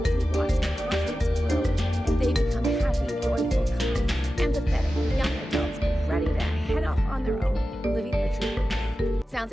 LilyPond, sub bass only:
\new Staff \with { instrumentName = "Sub bass" } { \clef bass \time 4/4 \key d \phrygian \tempo 4 = 104 ees,8. d,8 r16 ees,16 r16 ees,8. f,8. ees,8 | bes,,8. c,8 r16 c,16 r16 bes,,8. c,8. bes,,8 | d,8. c,8 r16 d,16 r16 d,8. ees,8. d,8 | g,,8. a,,8 r16 a,,16 r16 g,,8. a,,8. g,,8 | }